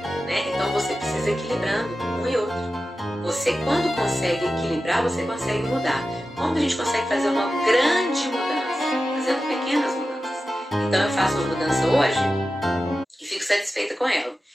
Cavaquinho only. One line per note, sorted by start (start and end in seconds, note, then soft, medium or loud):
0.03 0.19 A#4 medium
0.03 0.19 C#5 medium
0.03 0.19 F#5 medium
0.03 0.19 G#5 medium
0.52 0.67 A#4 soft
0.52 0.67 C#5 medium
0.52 0.68 F#5 medium
0.52 0.68 G#5 medium
0.76 0.91 A#4 soft
0.76 0.92 C#5 soft
0.76 0.92 F#5 medium
0.76 0.92 G#5 medium
1.01 1.16 F#4 medium
1.01 1.16 A#4 medium
1.01 1.16 C#5 medium
1.01 1.16 D#5 medium
1.49 1.64 F#4 soft
1.49 1.65 A#4 medium
1.49 1.65 C#5 medium
1.49 1.65 D#5 medium
1.99 2.14 F4 medium
1.99 2.14 A#4 medium
1.99 2.15 C#5 medium
1.99 2.15 F5 medium
2.48 2.63 F4 medium
2.48 2.64 A4 medium
2.48 2.64 C5 medium
2.48 2.65 F5 medium
2.73 2.88 F4 soft
2.73 2.88 A4 soft
2.73 2.89 C5 medium
2.73 2.89 F5 soft
2.98 3.13 D#4 medium
2.98 3.13 G#4 medium
2.98 3.14 C5 medium
2.98 3.14 D#5 medium
3.47 3.63 D#4 medium
3.47 3.63 G#4 medium
3.47 3.63 C5 medium
3.47 3.63 D#5 medium
3.96 4.11 A#4 medium
3.96 4.11 C5 medium
3.96 4.12 E5 medium
3.96 4.12 G5 medium
4.44 4.59 A#4 medium
4.44 4.59 C5 medium
4.44 4.60 E5 medium
4.44 4.60 G5 medium
4.92 5.07 F4 medium
4.92 5.07 A4 medium
4.92 5.07 C5 medium
4.92 5.08 D#5 medium
5.40 5.55 F4 medium
5.40 5.55 A4 medium
5.40 5.56 C5 soft
5.40 5.56 D#5 medium
5.88 6.03 F4 medium
5.88 6.04 A#4 medium
5.88 6.04 C#5 medium
5.88 6.04 F5 medium
6.37 6.52 F4 medium
6.37 6.52 A#4 medium
6.37 6.53 C#5 medium
6.37 6.53 F5 medium
6.86 7.01 F4 medium
6.86 7.01 A#4 medium
6.86 7.01 C#5 medium
6.86 7.02 F5 medium
7.35 7.50 F4 medium
7.35 7.50 A#4 medium
7.35 7.51 C#5 medium
7.35 7.51 F5 medium
7.84 7.99 A#4 medium
7.84 7.99 C#5 medium
7.84 7.99 F#5 medium
7.84 7.99 G#5 medium
8.32 8.46 A#4 medium
8.32 8.47 C#5 medium
8.32 8.47 F#5 medium
8.32 8.47 G#5 medium
8.56 8.70 A#4 medium
8.56 8.71 C#5 soft
8.56 8.71 F#5 medium
8.56 8.71 G#5 medium
8.80 8.94 F#4 medium
8.80 8.95 A#4 medium
8.80 8.95 C#5 medium
8.80 8.95 D#5 medium
9.28 9.42 F#4 medium
9.28 9.42 A#4 medium
9.28 9.42 C#5 medium
9.28 9.43 D#5 medium
9.51 9.65 F#4 soft
9.51 9.66 A#4 medium
9.51 9.66 C#5 soft
9.51 9.66 D#5 medium
9.75 9.89 F4 medium
9.75 9.90 A#4 medium
9.75 9.90 C#5 medium
9.75 9.90 F5 medium
10.23 10.38 F4 medium
10.23 10.38 A4 medium
10.23 10.38 C5 medium
10.23 10.39 F5 medium
10.47 10.61 F4 medium
10.47 10.62 A4 medium
10.47 10.62 C5 medium
10.47 10.62 F5 medium
10.71 10.86 D#4 medium
10.71 10.86 G#4 medium
10.71 10.86 C5 medium
10.71 10.86 D#5 medium
11.20 11.34 D#4 medium
11.20 11.34 G#4 medium
11.20 11.34 C5 medium
11.20 11.34 D#5 medium
11.44 11.58 D#4 medium
11.44 11.58 G#4 medium
11.44 11.58 C5 soft
11.44 11.59 D#5 medium
11.68 11.82 A#4 medium
11.68 11.82 C5 medium
11.68 11.82 E5 medium
11.68 11.82 G5 medium
12.15 12.29 A#4 medium
12.15 12.29 C5 medium
12.15 12.30 E5 medium
12.15 12.30 G5 medium
12.62 12.76 D#4 medium
12.62 12.76 A4 medium
12.62 12.77 C5 medium
12.62 12.77 F5 medium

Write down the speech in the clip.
né? Então você precisa equilibrando um e outro. Você, quando consegue equilibrar, você consegue mudar. Como a gente consegue fazer uma grande mudança? Fazendo pequenas mudanças. Então eu faço uma mudança hoje e fico satisfeita com ela.